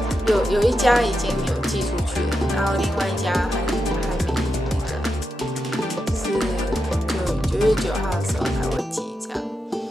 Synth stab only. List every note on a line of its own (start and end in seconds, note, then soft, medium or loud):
0.79 0.84 G3 loud
0.79 0.84 D4 medium
0.79 0.84 G4 loud
1.13 1.18 G3 medium
1.13 1.18 D4 medium
1.13 1.18 G4 medium
2.15 2.20 G3 loud
2.15 2.20 D4 medium
2.15 2.20 G4 loud
2.49 2.57 G3 medium
2.49 2.57 D4 medium
2.49 2.57 G4 loud
3.52 3.56 G3 loud
3.52 3.56 D4 medium
3.52 3.56 G4 loud
3.86 3.90 G3 medium
3.86 3.90 D4 medium
3.86 3.90 G4 medium
5.82 5.89 G3 medium
5.82 5.89 D4 medium
5.82 5.89 G4 loud
6.24 6.29 G3 loud
6.24 6.29 D4 medium
6.24 6.29 G4 loud
6.59 6.63 G3 medium
6.59 6.63 D4 medium
6.59 6.63 G4 medium
7.61 7.65 G3 loud
7.61 7.65 D4 medium
7.61 7.65 G4 loud
7.95 8.02 G3 medium
7.95 8.02 D4 medium
7.95 8.02 G4 loud